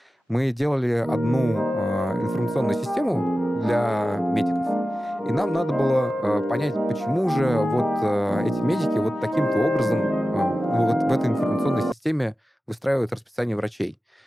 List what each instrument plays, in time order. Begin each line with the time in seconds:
1.02 tuba D#2, cornet A#4
1.54 euphonium G3, french horn A#3, flugelhorn D#4, cornet C5
2.06 tuba A#1, cornet A#4
2.58 euphonium G3, french horn A#3, flugelhorn D#4
2.85 cornet G4
3.11 tuba F2, cornet G#4
3.37 cornet A#4
3.62 euphonium G#3, french horn A#3, flugelhorn D4, cornet G#4
4.14 tuba F2, cornet F4
4.65 euphonium G#3, french horn A#3, flugelhorn D4
5.19 tuba G2, cornet A#4
5.70 euphonium G3, french horn A#3, flugelhorn D#4, cornet C5
6.22 tuba G2, cornet A#4
6.73 euphonium G3, french horn A#3, flugelhorn D#4
7.00 cornet F4
7.25 tuba D#2, cornet G4
7.51 cornet G#4
7.76 euphonium G3, french horn A#3, flugelhorn D#4, cornet G4
8.28 tuba A#1, cornet D#4
8.80 euphonium G3, french horn A#3, flugelhorn D#4
9.33 tuba C2, euphonium G3, french horn C4, flugelhorn D#4, cornet C5
9.84 tuba G#1, euphonium F3, flugelhorn D4, french horn D#4
10.10 flugelhorn C4, cornet D#5
10.35 tuba G1, cornet G5
10.62 cornet F5
10.86 tuba F1, euphonium D#3, flugelhorn C4
11.12 euphonium G3, cornet D#5
11.38 tuba F1, euphonium A#3, french horn D4, flugelhorn F4, cornet D5
11.64 french horn C4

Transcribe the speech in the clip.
Мы делали одну э, информационную систему для медиков, и нам надо было э, понять, почему же вот э, эти медики вот таким-то образом э, ну, вот в этой информационной системе выстраивают расписание врачей.